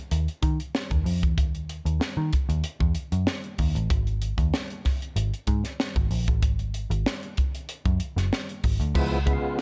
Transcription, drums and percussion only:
0.11 closed hi-hat medium
0.28 closed hi-hat soft
0.42 kick medium
0.42 closed hi-hat medium
0.60 closed hi-hat medium
0.75 snare medium
0.91 kick medium
0.91 closed hi-hat soft
1.06 open hi-hat medium
1.23 kick medium
1.23 closed hi-hat soft
1.38 kick loud
1.38 closed hi-hat medium
1.55 closed hi-hat soft
1.69 closed hi-hat medium
1.86 closed hi-hat soft
2.01 snare loud
2.33 kick medium
2.33 closed hi-hat medium
2.50 closed hi-hat medium
2.64 closed hi-hat medium
2.80 kick medium
2.95 closed hi-hat medium
3.12 closed hi-hat medium
3.27 snare loud
3.44 closed hi-hat soft
3.58 kick medium
3.58 open hi-hat medium
3.76 closed hi-hat soft
3.90 kick loud
3.90 closed hi-hat medium
4.07 closed hi-hat soft
4.22 closed hi-hat medium
4.38 kick medium
4.38 closed hi-hat medium
4.54 snare loud
4.70 closed hi-hat soft
4.85 kick medium
4.85 snare soft
4.85 open hi-hat soft
5.02 closed hi-hat medium
5.16 closed hi-hat loud
5.34 closed hi-hat soft
5.47 kick medium
5.47 closed hi-hat medium
5.64 snare soft
5.64 closed hi-hat medium
5.80 snare loud
5.96 kick medium
5.96 closed hi-hat soft
6.11 open hi-hat medium
6.28 kick medium
6.28 closed hi-hat soft
6.43 kick loud
6.43 closed hi-hat loud
6.59 closed hi-hat soft
6.74 closed hi-hat medium
6.91 closed hi-hat medium
7.06 snare loud
7.23 closed hi-hat soft
7.37 kick medium
7.37 closed hi-hat medium
7.55 closed hi-hat medium
7.69 closed hi-hat medium
7.85 kick medium
7.85 closed hi-hat soft
8.00 closed hi-hat medium
8.17 snare soft
8.17 closed hi-hat medium
8.33 snare medium
8.49 closed hi-hat soft
8.64 kick medium
8.64 open hi-hat medium
8.81 closed hi-hat medium
8.95 kick loud
8.95 crash loud
9.27 kick loud
9.27 closed hi-hat medium
9.59 snare loud

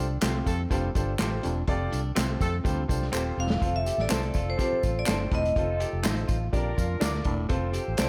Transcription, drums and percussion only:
0.21 snare loud
0.21 clap loud
0.21 closed hi-hat medium
0.21 tambourine medium
0.47 kick medium
0.47 closed hi-hat medium
0.47 tambourine soft
0.71 kick medium
0.71 closed hi-hat medium
0.71 tambourine soft
0.95 kick medium
0.95 closed hi-hat medium
0.95 tambourine medium
1.19 snare loud
1.19 clap medium
1.19 closed hi-hat medium
1.19 tambourine medium
1.43 closed hi-hat medium
1.43 tambourine soft
1.68 kick medium
1.68 closed hi-hat medium
1.93 closed hi-hat medium
1.93 tambourine medium
2.16 snare loud
2.16 clap medium
2.16 closed hi-hat medium
2.16 tambourine medium
2.41 kick medium
2.41 closed hi-hat medium
2.41 tambourine medium
2.65 kick medium
2.65 closed hi-hat medium
2.65 tambourine soft
2.89 kick medium
2.89 closed hi-hat medium
2.89 tambourine medium
3.02 snare soft
3.14 clap loud
3.14 tambourine medium
3.50 snare medium
3.62 kick loud
3.62 closed hi-hat medium
3.62 tambourine soft
3.86 closed hi-hat medium
3.86 tambourine medium
3.99 snare soft
4.10 snare loud
4.10 clap medium
4.10 closed hi-hat loud
4.10 tambourine medium
4.23 closed hi-hat soft
4.34 kick medium
4.34 closed hi-hat medium
4.34 tambourine soft
4.59 kick medium
4.59 closed hi-hat medium
4.59 tambourine soft
4.83 kick medium
4.83 closed hi-hat medium
4.83 tambourine medium
5.06 snare loud
5.06 clap loud
5.06 closed hi-hat medium
5.06 tambourine medium
5.32 kick medium
5.32 closed hi-hat medium
5.45 closed hi-hat soft
5.56 kick medium
5.56 closed hi-hat medium
5.80 closed hi-hat medium
5.80 tambourine medium
6.04 snare loud
6.04 clap medium
6.04 closed hi-hat loud
6.04 tambourine medium
6.16 closed hi-hat soft
6.28 kick medium
6.28 closed hi-hat medium
6.28 tambourine medium
6.53 kick medium
6.53 closed hi-hat medium
6.53 tambourine soft
6.78 kick medium
6.78 closed hi-hat medium
6.78 tambourine medium
7.02 snare loud
7.02 clap medium
7.02 closed hi-hat medium
7.02 tambourine loud
7.14 snare soft
7.24 kick medium
7.24 closed hi-hat medium
7.49 kick loud
7.49 closed hi-hat medium
7.74 closed hi-hat medium
7.74 tambourine soft
7.97 snare loud
7.97 clap loud
7.97 closed hi-hat medium
7.97 tambourine loud

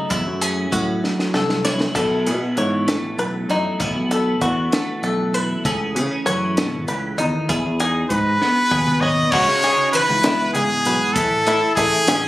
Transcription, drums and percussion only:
0.11 kick medium
0.11 closed hi-hat medium
0.42 closed hi-hat medium
0.72 kick medium
0.72 closed hi-hat medium
1.04 snare soft
1.19 snare soft
1.34 snare medium
1.49 snare medium
1.65 snare medium
1.80 snare medium
1.96 kick loud
1.96 closed hi-hat medium
1.96 crash medium
2.27 closed hi-hat medium
2.57 closed hi-hat medium
2.88 snare loud
2.88 closed hi-hat medium
3.19 closed hi-hat medium
3.50 closed hi-hat soft
3.80 kick medium
3.80 closed hi-hat medium
4.11 closed hi-hat medium
4.41 kick medium
4.41 closed hi-hat soft
4.72 snare loud
4.72 closed hi-hat medium
5.03 closed hi-hat medium
5.34 closed hi-hat soft
5.65 kick loud
5.65 closed hi-hat medium
5.96 closed hi-hat medium
6.27 closed hi-hat medium
6.57 snare loud
6.57 closed hi-hat medium
6.88 closed hi-hat medium
7.18 closed hi-hat soft
7.49 kick medium
7.49 closed hi-hat medium
7.80 closed hi-hat medium
8.10 kick medium
8.10 closed hi-hat medium
8.42 snare soft
8.71 kick medium
8.86 mid tom medium
9.01 floor tom medium
9.32 kick loud
9.32 crash loud
9.62 closed hi-hat medium
9.93 closed hi-hat medium
10.23 snare loud
10.23 closed hi-hat medium
10.55 closed hi-hat medium
10.85 closed hi-hat medium
11.16 kick loud
11.16 closed hi-hat loud
11.47 closed hi-hat medium
11.77 kick medium
11.77 closed hi-hat medium
12.08 snare loud
12.08 closed hi-hat loud

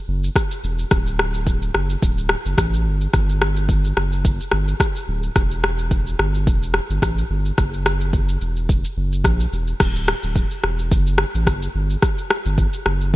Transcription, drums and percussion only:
0.24 shaker medium
0.36 kick medium
0.36 cross-stick medium
0.36 shaker medium
0.51 shaker medium
0.64 shaker soft
0.79 shaker soft
0.91 kick loud
0.91 cross-stick medium
0.91 shaker medium
1.07 shaker soft
1.19 cross-stick loud
1.34 shaker medium
1.47 kick medium
1.47 shaker medium
1.62 shaker medium
1.74 cross-stick medium
1.90 shaker soft
2.02 kick loud
2.02 shaker medium
2.18 shaker medium
2.29 cross-stick loud
2.46 shaker medium
2.58 kick medium
2.58 cross-stick medium
2.58 shaker medium
2.74 shaker medium
3.01 shaker soft
3.13 kick loud
3.13 cross-stick medium
3.13 shaker medium
3.29 shaker soft
3.42 cross-stick loud
3.56 shaker medium
3.69 kick medium
3.69 shaker medium
3.84 shaker medium
3.97 cross-stick medium
4.12 shaker soft
4.25 kick loud
4.25 shaker medium
4.40 shaker medium
4.51 cross-stick medium
4.68 shaker medium
4.80 kick loud
4.80 cross-stick medium
4.80 shaker medium
4.96 shaker medium
5.23 shaker soft
5.36 kick loud
5.36 cross-stick medium
5.36 shaker medium
5.51 shaker soft
5.64 cross-stick loud
5.79 shaker medium
5.91 kick medium
5.91 shaker medium
6.07 shaker medium
6.19 cross-stick medium
6.35 shaker soft
6.47 kick loud
6.47 shaker medium
6.63 shaker medium
6.74 cross-stick medium
6.90 shaker medium
7.02 kick loud
7.02 cross-stick medium
7.02 shaker medium
7.18 shaker medium
7.45 shaker soft
7.58 kick loud
7.58 cross-stick medium
7.58 shaker medium
7.73 shaker soft
7.86 cross-stick loud
7.86 shaker medium
8.01 shaker medium
8.13 kick medium
8.13 shaker medium
8.29 shaker medium
8.41 shaker soft
8.57 shaker soft
8.69 kick loud
8.69 shaker medium
8.85 shaker medium
9.12 shaker medium
9.24 kick loud
9.24 cross-stick medium
9.24 shaker medium
9.40 shaker medium
9.53 shaker soft
9.67 shaker soft
9.80 kick loud
9.80 cross-stick medium
9.80 crash medium
9.80 shaker medium
9.96 shaker soft
10.08 cross-stick loud
10.23 shaker medium
10.36 kick medium
10.36 shaker medium
10.51 shaker medium
10.64 cross-stick medium
10.79 shaker soft
10.92 kick loud
10.92 shaker medium
11.07 shaker medium
11.18 cross-stick loud
11.35 shaker medium
11.47 kick loud
11.47 cross-stick medium
11.47 shaker medium
11.62 shaker medium
11.90 shaker soft
12.02 kick loud
12.02 cross-stick medium
12.02 shaker medium
12.18 shaker medium
12.30 cross-stick loud
12.45 shaker medium
12.58 kick medium
12.58 shaker medium
12.73 shaker medium
12.86 cross-stick medium
13.01 shaker soft

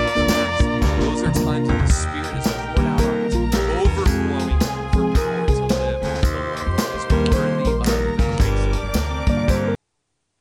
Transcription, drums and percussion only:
0.07 closed hi-hat medium
0.28 snare loud
0.28 closed hi-hat medium
0.28 tambourine loud
0.60 kick loud
0.60 closed hi-hat medium
0.82 kick medium
0.82 snare medium
0.82 tambourine medium
0.99 snare soft
1.26 high tom medium
1.36 mid tom medium
1.36 tambourine medium
1.69 floor tom loud
1.80 floor tom medium
1.90 kick loud
1.90 closed hi-hat medium
1.90 tambourine medium
2.24 closed hi-hat medium
2.44 snare loud
2.44 closed hi-hat medium
2.44 tambourine loud
2.77 kick medium
2.77 closed hi-hat medium
2.98 kick medium
2.98 closed hi-hat medium
2.98 tambourine medium
3.32 closed hi-hat medium
3.52 snare loud
3.52 closed hi-hat medium
3.52 tambourine medium
3.85 kick medium
3.85 open hi-hat medium
3.96 snare soft
4.05 kick loud
4.05 closed hi-hat medium
4.05 tambourine medium
4.39 closed hi-hat medium
4.60 snare loud
4.60 closed hi-hat medium
4.60 tambourine loud
4.93 kick loud
4.93 closed hi-hat medium
5.15 kick medium
5.15 closed hi-hat medium
5.15 tambourine medium
5.48 kick medium
5.48 closed hi-hat medium
5.69 snare loud
5.69 closed hi-hat medium
5.69 tambourine medium
6.03 snare soft
6.03 open hi-hat medium
6.14 snare soft
6.23 kick loud
6.23 closed hi-hat medium
6.23 tambourine medium
6.56 closed hi-hat medium
6.77 snare loud
6.77 closed hi-hat medium
6.77 tambourine loud
7.09 kick medium
7.09 closed hi-hat medium
7.32 kick medium
7.32 closed hi-hat medium
7.32 tambourine medium
7.65 closed hi-hat medium
7.86 snare loud
7.86 closed hi-hat medium
7.86 tambourine loud
8.19 kick medium
8.19 snare soft
8.19 closed hi-hat medium
8.30 snare soft
8.40 kick loud
8.40 closed hi-hat medium
8.40 tambourine medium
8.73 closed hi-hat medium
8.94 snare loud
8.94 closed hi-hat medium
8.94 tambourine loud
9.27 kick medium
9.27 closed hi-hat medium
9.48 kick medium
9.48 closed hi-hat medium
9.48 tambourine medium

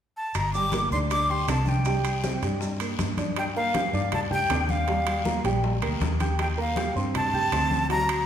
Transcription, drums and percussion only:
0.34 high bongo medium
0.34 high conga soft
0.34 high timbale medium
0.34 long guiro medium
0.34 claves medium
0.34 maracas medium
0.53 high conga soft
0.53 maracas medium
0.72 high bongo medium
0.72 high conga medium
0.72 high timbale medium
0.72 short guiro medium
0.72 maracas medium
0.91 high conga soft
0.91 short guiro medium
0.91 maracas soft
1.09 high bongo medium
1.09 high conga soft
1.09 high timbale medium
1.09 long guiro medium
1.09 claves medium
1.09 maracas medium
1.28 high conga soft
1.48 high bongo medium
1.48 low bongo medium
1.48 high conga soft
1.48 high timbale medium
1.48 low timbale medium
1.48 short guiro medium
1.48 claves medium
1.48 maracas medium
1.66 high conga medium
1.66 short guiro medium
1.66 maracas soft
1.85 high bongo medium
1.85 high conga soft
1.85 high timbale medium
1.85 long guiro medium
1.85 maracas medium
2.04 high bongo soft
2.04 high conga soft
2.04 high timbale medium
2.04 claves medium
2.04 maracas medium
2.24 high bongo medium
2.24 high conga medium
2.24 short guiro medium
2.24 maracas medium
2.42 high bongo soft
2.42 high conga soft
2.42 high timbale medium
2.42 short guiro medium
2.42 maracas soft
2.61 high bongo medium
2.61 high conga soft
2.61 long guiro medium
2.61 maracas medium
2.80 high conga soft
2.80 high timbale medium
2.80 claves medium
2.80 maracas medium
2.99 high bongo medium
2.99 low bongo medium
2.99 high conga medium
2.99 high timbale medium
2.99 short guiro medium
2.99 maracas medium
3.17 high bongo soft
3.17 high conga medium
3.17 high timbale medium
3.17 short guiro medium
3.17 maracas soft
3.36 high bongo medium
3.36 high conga soft
3.36 high timbale medium
3.36 long guiro medium
3.36 claves medium
3.56 high conga soft
3.74 high bongo medium
3.74 high conga medium
3.74 high timbale medium
3.74 short guiro medium
3.94 high conga soft
3.94 short guiro medium
4.12 high bongo medium
4.12 high conga soft
4.12 low conga medium
4.12 high timbale medium
4.12 long guiro medium
4.12 claves medium
4.31 high conga soft
4.31 low conga medium
4.49 high bongo medium
4.49 low bongo medium
4.49 high conga soft
4.49 high timbale medium
4.49 low timbale medium
4.49 short guiro medium
4.49 claves medium
4.69 high conga medium
4.69 short guiro medium
4.88 high bongo medium
4.88 high conga soft
4.88 high timbale medium
4.88 long guiro medium
5.07 high bongo soft
5.07 high conga soft
5.07 high timbale loud
5.07 claves medium
5.25 high bongo medium
5.25 high conga medium
5.25 short guiro medium
5.44 high bongo soft
5.44 high conga soft
5.44 high timbale medium
5.44 short guiro medium
5.63 high bongo medium
5.63 high conga soft
5.63 long guiro medium
5.82 high conga soft
5.82 high timbale medium
5.82 claves medium
6.01 high bongo medium
6.01 low bongo medium
6.01 high conga medium
6.01 high timbale medium
6.01 short guiro medium
6.20 high bongo soft
6.20 high conga medium
6.20 high timbale medium
6.20 short guiro medium
6.39 high bongo medium
6.39 high conga soft
6.39 high timbale medium
6.39 long guiro medium
6.39 claves medium
6.57 high conga soft
6.76 high bongo medium
6.76 high conga medium
6.76 high timbale medium
6.76 short guiro medium
6.95 high conga soft
6.95 short guiro medium
7.14 high bongo medium
7.14 high conga soft
7.14 low conga medium
7.14 high timbale medium
7.14 long guiro medium
7.14 claves medium
7.34 high conga soft
7.34 low conga medium
7.52 high bongo medium
7.52 low bongo medium
7.52 high conga soft
7.52 high timbale medium
7.52 short guiro medium
7.52 claves medium
7.71 high conga medium
7.71 short guiro medium
7.90 high bongo medium
7.90 high conga soft
7.90 high timbale medium
7.90 long guiro medium
8.09 high bongo soft
8.09 high conga soft
8.09 high timbale loud
8.09 claves medium

